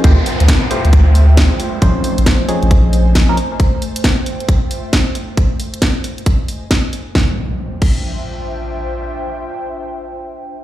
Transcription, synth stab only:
0.04 A3 E4 F4 G4 C5
0.71 A3 E4 F4 G4 C5
1.82 F3 C4 C#4 D#4 C5
2.49 F3 C4 C#4 D#4 G#4
3.29 F3 C4 C#4 D#4 A#4

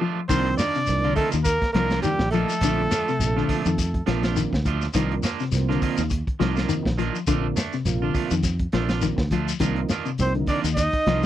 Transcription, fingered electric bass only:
0.30 C2
0.89 C2
1.34 D#2
1.75 C2
2.19 A#1
2.61 A#1
3.19 A#1
3.49 muted fingered electric bass stroke
3.66 F2
4.08 A#1
4.53 D2
4.95 C2
5.52 C2
5.98 D#2
6.41 C2
6.86 A#1
7.28 A#1
7.85 A#1
8.31 F2
8.74 A#1
9.18 D2
9.60 C2
10.19 C2
10.64 D#2
11.07 C2

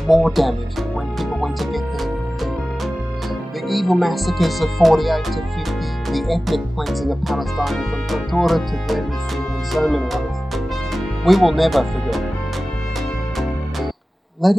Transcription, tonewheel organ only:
Already playing: F3 G#3 A#3 G#4
0.13 A3 D#4
0.95 G#3 A#3
1.76 E3 A#3 C4 G4
2.57 C3 F3 G#3 F4 G#4
3.39 E3 G3 A#3 C4 G4
10.69 D#3 F3 G#3 C4 F4
12.31 D3 F#3 A3 F#4

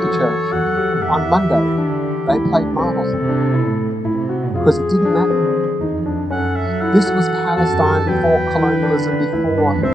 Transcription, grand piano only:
0.01 F#4
0.52 F#4
0.77 G4
1.02 F#5
1.52 E4
1.78 D4
2.28 E4
2.53 D4
2.79 C4
3.29 D4
3.54 E4
4.05 E4
4.29 F#4
4.55 F4
5.05 D4
5.30 C4
5.81 D#4
6.06 D4
6.30 C#4
6.82 E4
7.06 F#4
7.57 F#4
7.82 G4
8.07 F#3
8.57 E4
8.83 D4
9.33 E4
9.58 D4
9.83 C4

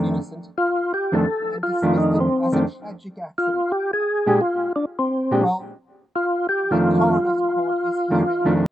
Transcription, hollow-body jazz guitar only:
Already playing: F2 D#3 A3 D4
1.12 F2 D#3 A3 D4
1.82 F2 D#3 A3 D4
2.53 F2 D#3 A3 D4
4.26 A#2 G#3 D4 G4
5.31 A#2 G#3 D4 G4
6.71 F2 D#3 A3 D4
8.10 F2 D#3 A3 D4
8.45 F2 D#3 A3 D4

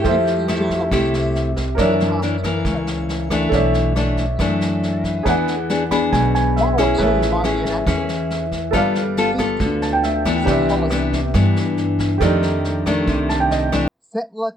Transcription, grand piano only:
0.02 G4 A4 C5
0.08 E5
1.75 A#4 C#5 D5
1.81 E5
3.49 A4 C#5
3.53 D5 E5
5.23 G#4 B4 D5
5.29 F#5
5.91 B5
6.12 G#5
6.35 G#5
6.56 E5
6.78 C#5
6.96 G#4 B4 C#5
7.02 E5
8.71 A4 B4
8.75 D5 F5
9.82 A5
9.93 G5
10.03 E5
10.44 G4 B4 D5
10.50 E5
12.18 G4 A4
12.22 D#4 D5
13.29 A5
13.40 G5
13.51 D#5

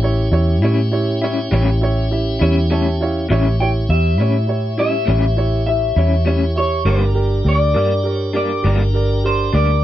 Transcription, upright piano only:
0.03 E4 G4 C#5
0.31 E4 G4 C#5
0.62 E4 G4 C#5
0.92 E4 G4 C#5
1.22 E4 G4 C#5
1.51 E4 G4 C#5
1.81 E4 G4 C#5
2.11 E4 G4 E5
2.40 E4 G4 C#5
2.71 E4 G4 C#5 A5
3.01 E4 G4 C#5 F5
3.30 E4 G4 C#5
3.60 E4 G4 C#5
3.90 E4 G4 E5
4.19 E4 G4 C#5
4.47 E4 G4 C#5
4.78 E4 G4 C#5
5.07 E4 G4 C#5
5.37 E4 G4 C#5
5.67 E4 G4 E5
5.96 E4 G4 C#5
6.25 E4 G4 C#5
6.56 E4 G4 C#5
6.85 G4 A#4 D5
7.14 G4 A#4 D5
7.44 G4 A#4 D5
7.74 G4 A#4 D5
8.03 G4 A#4 D5
8.34 G4 A#4 D5
8.63 G4 A#4 D5
8.94 G4 A#4 D5
9.24 G4 A#4 D5
9.53 G4 A#4 D5

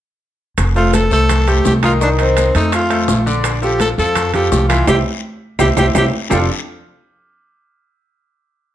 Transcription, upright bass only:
0.58 F1
1.11 C2
1.65 C2
2.55 F2
3.08 A#1
3.98 F2
4.52 C2
4.88 C2
5.59 C2
5.77 C2
5.95 C2
6.31 F1

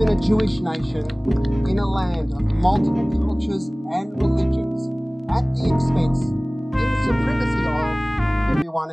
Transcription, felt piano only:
Already playing: C3 F3 A#3 D#4
1.25 C#3 G#3
1.30 A#3 C4
1.35 D#4
2.71 C#3 G3
2.77 A#3 D4
2.87 D#4
4.14 C3 G3
4.20 A#3 E4
5.60 C3 F3
5.66 A3 D#4
5.73 A#3
7.04 C#3 G#3
7.08 A#3 C4
7.13 C#4
7.20 D#4
8.48 C#3 D#3
8.55 A#3 D4

